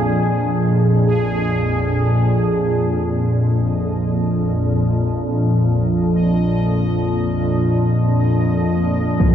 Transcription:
Already playing: A#1 F2 A#3 F4 G#4 D#5
3.10 A#1 F2 D#5
9.20 impact

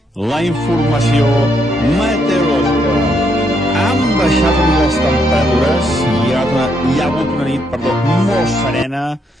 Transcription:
0.30 A#1 A#2 A#3 D4 F4 D5 A#5
0.55 A5
0.78 G5
1.02 F5
1.25 G3 A#4 D5
1.49 D5
1.71 C2 C3 F3 G4 F5
1.84 D#5
1.95 F5
2.17 D2 D3 A#3 F4 D5
2.30 D#5
2.42 F5
2.63 D4 G5
2.87 F5
3.09 G1 G2 A3 B3 D4 F4
3.55 G3 D4 G4 B4
4.01 C2 G3 D#4 G4 C5 C6
4.24 A#5
4.47 A5
4.71 G5
4.94 D#2 G3 C4 G4 C5 D#5
5.07 F5
5.18 G5
5.40 G3 C4 G4 C5 D#5
5.64 A#4 D5
5.88 F1 F2 F3 A3 C4 F4 A4 D5
6.37 F3 C4 A4 C5
6.61 G4
6.85 F4
7.08 D#4
7.32 C4
7.57 C4
7.80 A#1 A#2 F3 A#3 D4 F4 A#4 A#5
8.05 F3 D4 F4 A#4 A5
8.28 A#1 A#2 F3 D4 F4 A#4 G5
8.51 F3 D4 F4 A#4 F5
8.75 A#1 A#2 F3 D4 F4 A#4 D5

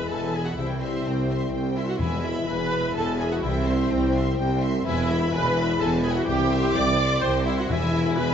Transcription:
Already playing: E3 G#3 B3 E4 G#4 B4 E5 B5
0.09 E1 E2 A4 B4 G#5 A5
0.21 E5
0.33 G#4 B4 E5 G#5 B5
0.45 E4 F#4 F#5
0.57 C2 C3 G3 E4 C5 E5 G5
0.69 G3
0.80 C4 C5 E5 C6
0.92 E4
1.04 C2 G4 C5 G5
1.16 C5
1.28 E5 C6
1.40 G5
1.52 C2 C5 E5 G5
1.64 C5
1.75 E4 G4 E5 C6
1.87 C4 F#4 F#5
1.99 E1 E2 E3 G#3 E4 B4 E5 G#5
2.11 B3
2.23 E4 E5 B5
2.35 G#4
2.47 E1 E2 G#3 E4 B4 G#5 B5
2.60 E5
2.71 E5 G#5 B5
2.95 E1 E2 A4 B4 G#5 A5
3.08 E5
3.18 G#4 B4 E5 G#5 B5
3.31 E4 F#4 F#5
3.42 C2 C3 G3 E4 C5 E5 G5
3.55 G3
3.66 C4 C5 E5 C6
3.78 E4
3.89 C2 G4 C5 G5
4.03 C5
4.14 E5 C6
4.27 G5
4.37 C2 C5 E5 G5
4.50 C5
4.62 G4 E5 C6
4.74 C4
4.85 E1 E2 E3 G#3 E4 B4 E5 G#5
4.98 B3
5.08 E4 E5 B5
5.21 G#4
5.32 E1 E2 B4 G#5 B5
5.44 E5
5.55 E5 G#5 B5
5.68 B5
5.77 E1 E2 A4 B4 G#5 A5
5.92 E5
6.01 G#4 B4 E5 G#5 B5
6.15 E4 F#4 F#5
6.26 C2 C3 G3 G4 C5 G5
6.40 G3
6.51 C4 E5 C6
6.63 E4
6.74 C2 G4 C5 D5 G5 D6
6.88 C5
6.99 E5 C6
7.11 G5
7.21 C2 C5 E5 G5 C6
7.34 C5
7.45 E4 G4 E5 C6
7.58 C4 F#4 F#5
7.67 E1 E2 E3 G#3 E4 E5 G#5
7.82 B3
7.95 E4
8.06 G#4
8.16 B4 E5 G#5 B5
8.31 E5

